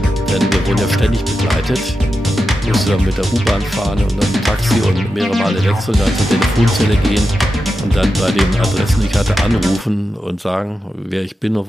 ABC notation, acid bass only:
X:1
M:4/4
L:1/16
Q:1/4=122
K:Gm
V:1 name="Acid bass" clef=bass
G,, z G,, z2 B,, F,, G,, G,, z G,, G,, G,, D, G, z | G,, z G,, z2 B,, F,, G,, G,, z G,, G,, G,, D, G, z | G,, z G,, z2 B,, F,, G,, G,, z B, B, F, G,, A,, z | G,, z G,, z2 B,, F,, G,, G,, z G,, G,, G,, D, G, z |
G,, z G,, z2 B,, F,, G,, G,, z G,, G,, G,, D, G, z |]